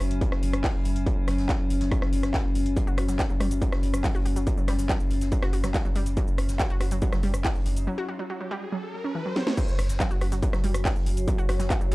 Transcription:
Already playing: F#3 C#4
0.00 F#1, cross-stick, closed hi-hat, open hi-hat
0.11 F#1, closed hi-hat
0.21 kick, closed hi-hat
0.32 F#1, cross-stick, snare
0.43 F#1, closed hi-hat, open hi-hat
0.53 F#1, cross-stick, closed hi-hat
0.64 kick, snare, clap, closed hi-hat, open hi-hat
0.75 F#1
0.85 F#1, closed hi-hat, open hi-hat
0.96 F#1, closed hi-hat
1.06 kick, closed hi-hat
1.17 F#1
1.27 F#1, cross-stick, snare, closed hi-hat, open hi-hat
1.38 F#1, snare, open hi-hat
1.49 kick, snare, clap, closed hi-hat
1.60 F#1
1.70 F#1, closed hi-hat, open hi-hat
1.80 F#1, snare, closed hi-hat
1.91 kick, cross-stick, closed hi-hat
2.02 F#1, cross-stick, snare
2.13 F#1, closed hi-hat, open hi-hat
2.23 F#1, cross-stick, snare, closed hi-hat
2.34 kick, snare, clap, closed hi-hat
2.45 F#1
2.55 F#1, closed hi-hat, open hi-hat
2.66 F#1, closed hi-hat
2.76 F#3, kick, closed hi-hat, shaker
2.87 F#1 F#4, shaker
2.97 F#1 F#4, cross-stick, closed hi-hat, open hi-hat
3.09 F#1 F#3, snare, closed hi-hat, shaker
3.19 F#3, kick, snare, clap, closed hi-hat, shaker
3.30 F#1 F#3, shaker
3.40 F#1 G3, cross-stick, closed hi-hat, open hi-hat
3.51 F#1, closed hi-hat, shaker
3.61 F#3, kick, closed hi-hat, shaker
3.72 F#1, cross-stick, snare, shaker
3.83 F#1, closed hi-hat, open hi-hat
3.94 F#1, cross-stick, closed hi-hat, shaker
4.04 F#3, kick, snare, clap, closed hi-hat, open hi-hat, shaker
4.15 F#1 F#4, shaker
4.25 F#1 F#4, closed hi-hat, open hi-hat
4.36 F#1 F#3, closed hi-hat, shaker
4.47 F#3, kick, closed hi-hat, shaker
4.57 F#1 F#3, shaker
4.68 F#1 G3, cross-stick, snare, closed hi-hat, open hi-hat
4.78 F#1, snare, open hi-hat, shaker
4.89 F#3, kick, snare, clap, closed hi-hat, shaker
5.00 F#1, shaker
5.10 F#1, closed hi-hat, open hi-hat
5.21 F#1, snare, closed hi-hat, shaker
5.32 F#3, kick, closed hi-hat, shaker
5.42 F#1 F#4, cross-stick, snare, shaker
5.53 F#1 F#4, closed hi-hat, open hi-hat
5.64 F#1 F#3, cross-stick, snare, closed hi-hat, shaker
5.74 F#3, kick, snare, clap, closed hi-hat, shaker
5.85 F#1 F#3, shaker
5.95 F#1 G3, closed hi-hat, open hi-hat
6.06 F#1, closed hi-hat, shaker
6.17 F#3, kick, closed hi-hat, riser, shaker
6.27 F#1, shaker
6.38 F#1, cross-stick, closed hi-hat, open hi-hat
6.49 F#1, snare, closed hi-hat, shaker
6.59 F#3, kick, snare, clap, closed hi-hat, shaker
6.70 F#1 F#4, shaker
6.81 F#1 F#4, cross-stick, closed hi-hat, open hi-hat
6.91 F#1 F#3, closed hi-hat, shaker
7.02 F#3, kick, closed hi-hat, shaker
7.12 F#1 F#3, cross-stick, snare, shaker
7.23 F#1 G3, closed hi-hat, open hi-hat
7.34 F#1, cross-stick, closed hi-hat, shaker
7.44 F#3, kick, snare, clap, closed hi-hat, open hi-hat, shaker
7.55 F#1, shaker
7.66 F#1, closed hi-hat, open hi-hat
7.77 F#1, closed hi-hat, shaker
7.87 F#3
7.98 F#4
8.09 F#4
8.19 F#3
8.30 F#3
8.41 F#3
8.51 G3
8.72 F#3
9.04 C#4
9.15 E3
9.26 F#3
9.36 F#3, snare
9.47 A3, snare
9.57 F#3 C#4 F#4, kick, closed hi-hat, crash, shaker
9.68 F#1, shaker
9.79 F#1, cross-stick, closed hi-hat, open hi-hat
9.89 F#1, snare, closed hi-hat, shaker
10.00 F#3, kick, snare, clap, closed hi-hat, shaker
10.11 F#1 F#4, shaker
10.21 F#1 F#4, cross-stick, closed hi-hat, open hi-hat
10.27 C#5
10.32 F#1 F#3 F#5, closed hi-hat, shaker
10.42 F#3, kick, closed hi-hat, shaker
10.53 F#1 F#3, cross-stick, snare, shaker
10.64 F#1 G3, closed hi-hat, open hi-hat
10.74 F#1, cross-stick, closed hi-hat, shaker
10.85 F#3, kick, snare, clap, closed hi-hat, open hi-hat, shaker
10.96 F#1, shaker
11.06 F#1, closed hi-hat, open hi-hat
11.17 F#1, closed hi-hat, shaker
11.28 F#3, kick, closed hi-hat, shaker
11.38 F#1 F#4, shaker
11.49 F#1 F#4, cross-stick, snare, closed hi-hat, open hi-hat
11.60 F#1 F#3, snare, closed hi-hat, shaker
11.70 F#3, kick, snare, clap, closed hi-hat, shaker
11.81 F#1 F#3, shaker
11.91 F#1

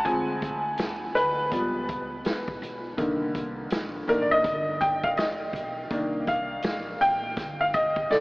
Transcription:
0.04 D2 F3 G#3 C4 G#5, kick, closed hi-hat
0.42 kick, closed hi-hat
0.78 D#2, snare, closed hi-hat
1.15 D2 B4, closed hi-hat
1.51 C#2 F3 G3 B3, kick, closed hi-hat
1.89 kick, closed hi-hat
2.25 B1, snare, closed hi-hat
2.48 kick
2.62 B1, closed hi-hat
2.97 C2 D3 D#3 A#3, kick, closed hi-hat
3.35 kick, closed hi-hat
3.70 A#1, snare, closed hi-hat
4.07 A1 D#3 A#3 D4 A#4, closed hi-hat
4.22 D5
4.31 D#5
4.44 G1, kick, closed hi-hat
4.81 G5, kick, closed hi-hat
5.04 F5, kick
5.17 F1 D#5, snare, closed hi-hat
5.53 B1, kick, closed hi-hat
5.90 C2 D#3 A#3 D4, kick, closed hi-hat
6.27 F5, kick, closed hi-hat
6.62 A#1, snare, closed hi-hat
7.01 A1 G5, closed hi-hat
7.37 G1, kick, snare, closed hi-hat
7.61 F5
7.74 D#5, kick, closed hi-hat
7.96 kick
8.11 A#1 A4 D5, snare

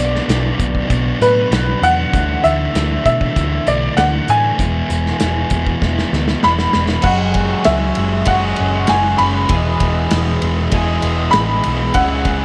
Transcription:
Already playing: B1 B2 F#3 D5
0.00 B3 D4
0.15 snare
0.27 B1 B2 F#3 B3 D4, snare, closed hi-hat
0.58 B1 B2 F#3 B3 D4, kick, closed hi-hat
0.75 kick
0.89 B1 B2 F#3 B3 D4, kick, closed hi-hat
1.20 A2 B2 F#3 B3 D4 B4, closed hi-hat
1.50 B1 B2 F#3 B3 D4, snare, closed hi-hat
1.82 E2 B2 F#3 B3 D4 F#5, closed hi-hat
2.11 D2 D3 E3 A3 D4, kick, closed hi-hat
2.43 D2 D3 E3 A3 D4 E5, closed hi-hat
2.74 D2 D3 E3 A3 D4, snare, closed hi-hat
3.04 B2 D3 E3 A3 D4 E5, kick, closed hi-hat
3.21 kick
3.35 D2 D3 E3 A3 D4, kick, closed hi-hat
3.65 B1 D3 E3 A3 D4 D5, closed hi-hat
3.96 D2 D3 E3 A3 D4 F#5, snare, closed hi-hat
4.28 A2 D3 E3 A3 D4 G#5, closed hi-hat
4.58 E1 E3 G#3 B3 E4, kick, closed hi-hat
4.90 E1 E3 G#3 B3 E4, closed hi-hat
5.06 snare
5.20 E1 E3 G#3 B3 E4, snare, closed hi-hat
5.50 E1 E3 G#3 B3 E4, kick, closed hi-hat
5.66 kick
5.82 E1 E3 G#3 B3 E4, kick, snare
5.99 snare
6.12 D2 E3 G#3 B3 E4, snare
6.28 snare
6.43 E1 E3 G#3 B3 E4 B5, snare
6.59 snare
6.73 E1 E3 G#3 B3 E4, snare
6.89 snare
7.02 F#1 F#3 G#3 C#4 F#4 G#4 F#5, kick, crash
7.34 G#3, kick, ride
7.64 C#2 F#3 E5, snare, ride
7.95 F#1 G#3, ride
8.24 F#1 F#3 G#3 C#4 F#4 F#5, kick, ride
8.56 F#1 C#4, ride
8.87 F#1 G#3 G#5, snare, ride
9.18 F#1 C#4 B5, ride
9.48 E1 E2 B2 E3 G#3 B3 G#4 E5, kick, ride
9.80 E1 G#3, kick, ride
10.11 E1 E3, snare, ride
10.42 E1 G#3, ride
10.72 E1 E2 B2 E3 G#3 B3 E4 G#4, kick, ride
11.02 E1 B3, ride
11.31 A1 G#3 B5, snare, ride
11.63 B1 B3, ride
11.94 C#2 C#3 E3 G#3 C#4 E4 F#5, kick, ride
12.25 G#3, kick, ride

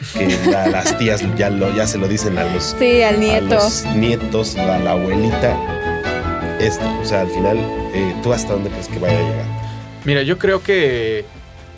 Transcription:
0.14 A1 A2 E3 A3 C#4 C#5 E5
0.32 A1 A2 A3 E4 A4
0.69 A1 A2 A3 E4 F#4 A4 F#5
0.88 A1 A2 A3 E4 C#5 E5
1.06 A1 A2 A3 E4 F#4 A4 F#5
1.24 A1 A2 F3 A3 F4 A4 C5 F5
1.43 A1 A2 A3 F4 A4
1.61 A1 A2 A3 E4 C5 E5 F5
1.79 A1 A2 A3 D4 F4 A4 D5
1.99 A1 A2 A3 A4 C5
2.17 A1 A2 A3 C4 F4 A4 C5
2.35 D2 F#3 A3 A4 D5 F#5
2.54 D2 A3 F#4 A4
2.91 D2 A3 F#4 A4
3.09 D2 A3 D5 F#5
3.27 D2 A3 F#4 A4
3.46 C#2 E3 A3 C#5 E5
3.65 C#2 A3 A4 C#5
3.83 C#2 A3 E5 A5
4.01 C#2 A3 A4 C#5
4.19 C#2 A3 C#5 E5
4.38 C#2 A3 A4 C#5
4.55 D2 F#3 B3 D4 D5 F#5
4.74 D2 B3 F#4 B4
5.10 D2 B3 F#4 A4 B4 A5
5.29 D2 B3 G#4 D5 F#5 G#5
5.48 D2 B3 F#4 A4 B4 A5
5.66 E1 E2 E3 B3 D4 G#4 B4 D5 G#5
5.85 E1 E2 B3 G#4 B4
6.03 E1 E2 B3 F#4 D5 E5 F#5
6.22 E1 E2 B3 E4 G#4 B4 E5
6.41 E1 E2 B3 G#4 B4 D5 G#5
6.59 E1 E2 B3 G#4 B4
6.77 A1 A2 A3 C#4 A4 C#5 E5 A5
6.97 A1 A2 A3 E4 A4
7.36 A1 A2 A3 C#4 A4
7.55 A1 A2 A3 E5
7.75 A1 A2 A3 A4
7.93 A1 A2 A3 F#4 C#5
8.12 A1 A2 A3 E4 A4
8.30 A1 A2 A3 F#4 E5
8.50 A1 A2 A3 E4 A4
8.70 A1 A2 A3 C#5
8.88 A1 A2 A3 D4 A4
9.07 A1 A2 E3 A3 C#4 A4 C#5 E5 A5

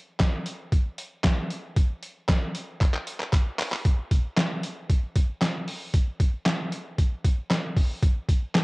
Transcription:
0.20 kick, snare, clap, closed hi-hat
0.46 closed hi-hat
0.72 kick, closed hi-hat
0.98 closed hi-hat
1.24 kick, snare, clap, closed hi-hat
1.50 closed hi-hat
1.76 kick, closed hi-hat
2.02 closed hi-hat
2.29 kick, snare, clap, closed hi-hat
2.55 closed hi-hat
2.81 kick, clap, closed hi-hat
2.94 clap
3.07 closed hi-hat
3.20 clap
3.33 kick, clap, closed hi-hat
3.59 clap, open hi-hat
3.72 clap
3.85 kick, closed hi-hat
4.11 kick, closed hi-hat
4.37 snare, clap, closed hi-hat
4.63 closed hi-hat
4.90 kick, closed hi-hat
5.16 kick, closed hi-hat
5.42 snare, clap, closed hi-hat
5.68 open hi-hat
5.94 kick, closed hi-hat
6.20 kick, closed hi-hat
6.46 snare, clap, closed hi-hat
6.72 closed hi-hat
6.98 kick, closed hi-hat
7.24 kick, closed hi-hat
7.51 snare, clap, closed hi-hat
7.77 kick, open hi-hat
8.03 kick, closed hi-hat
8.29 kick, closed hi-hat
8.55 snare, clap, closed hi-hat

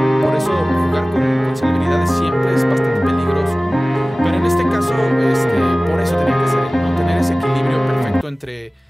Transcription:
Already playing: C3 D#3 G#3 D#4 G4
0.00 G4
0.23 D#4
0.46 F2 F4 G#4
0.69 C4
0.92 G#4
1.16 C3 C4
1.39 G#4
1.62 F2 D#3 G#3 C4 D#4 F4
1.85 F4
2.09 C4 G#4
2.32 C3 G#4 A#4
2.55 C4
2.79 G#4
3.01 F2 C4 G#4
3.26 G4 G#4
3.49 F4
3.71 C3 C4 D#4
3.95 G#4
4.18 F2 C4 D#4
4.42 F4
4.65 C4 G#4
4.88 C3 G#4 A#4
5.11 C4
5.34 G#4
5.57 F2 C4 G#4
5.81 G#4
5.85 A#4
6.09 C5
6.27 C3 C4 G#4
6.50 G#4
6.73 F2 C4
6.96 F4
7.19 C4
7.43 C3 G#4
7.67 C4
7.90 G#4
8.12 F2 C4

